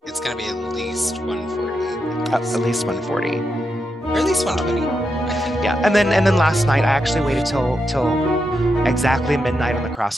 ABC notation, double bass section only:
X:1
M:2/4
L:1/8
Q:1/4=121
K:Ebm
V:1 name="Double bass section" clef=bass
z4 | z4 | z4 | z4 |
E,,2 E,,2 | E,,2 E,,2 | ^G,,,2 =A,,,2 | B,,,2 B,,,2 |
E,,2 B,,,2 | E,,2 E,,2 |]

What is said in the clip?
it's going to be at least 140. At least, uh, at least 140. Or at least 120, um, I think. Yeah. And then and then last night I actually waited till till exactly midnight on the cross